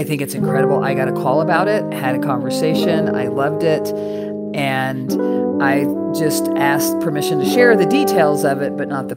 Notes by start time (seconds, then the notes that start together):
Already playing: G3 D4 F#4 A4 B4
0.37 D#3 G#3
0.42 G4 A#4
0.48 G4 C5
0.85 F4
1.25 D#4
2.02 D4
2.43 C4
2.72 G#3 D#4
2.78 G#3 G4 A#4
2.83 D#5
5.09 G3 C4 D4
5.14 B3 F#4 A4
5.19 B4
5.54 D4
5.93 E4
7.11 F#4
7.43 G3 D4
7.49 G4 A4 F#5
7.54 C5
7.60 D5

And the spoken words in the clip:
I think it's incredible. I got a call about it, had a conversation, I loved it, and I just asked permission to share the details of it, but not the